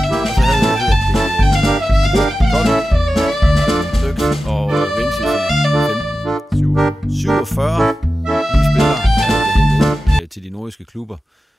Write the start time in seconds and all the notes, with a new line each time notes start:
Already playing: E5
0.03 E5
0.10 A1 A#3 E4 G4, snare
0.24 G5, snare
0.29 G5
0.37 A1 A#5, kick
0.48 A5, snare
0.53 A5
0.61 C#4 E4 A4, snare
0.75 G5
0.79 G5
0.87 F#1 A5, kick
0.92 A5
1.00 snare
1.13 C#4 E4 A4 A5, snare
1.39 G1 G5, kick
1.51 F5, snare
1.63 D4 G4 A#4, snare
1.77 E5
1.82 E5
1.88 G1 E5, kick
1.93 E5
2.02 F5, snare
2.15 D4 G4 A#4, snare
2.26 G5
2.31 G5
2.40 A1 F5, kick
2.53 snare
2.65 C#4 E4 A4 E5, snare
2.78 snare
2.90 E2 D5 E5, kick
2.95 D5
3.08 C#5
3.16 C#4 E4 A4 D5, snare
3.20 D5 E5
3.30 D5, snare
3.42 D2 E5, kick
3.48 D5
3.55 E5, snare
3.62 D5
3.67 F2 D4 F4 A4, snare
3.80 snare
3.93 E2, kick, snare
4.18 D2 D4 F4 A4, snare
4.31 snare
4.45 D2
4.68 D4 F4 A4 D5
4.73 D5
4.98 A1
5.23 D4 F4 A4 E5
5.48 D2 F5
5.64 D5
5.73 D4 F4 A4
6.00 A1
6.25 D4 F4 A4
6.52 G1
6.76 D4 G4 A#4
7.03 G1
7.27 D4 G4 A#4
7.51 A1
7.78 C#4 E4 A4
8.03 E2
8.25 C#4 E4 A4 E5
8.31 E5
8.54 D2, kick
8.77 D4 F4 A4 F5, snare
8.99 G5 A5
9.04 A1 G5, kick
9.17 A5, snare
9.22 A5
9.29 D4 F4 A4, snare
9.43 snare
9.55 D2, kick
9.68 snare
9.79 D4 F4 A4, snare
10.07 D2 A5, kick, snare
10.12 A5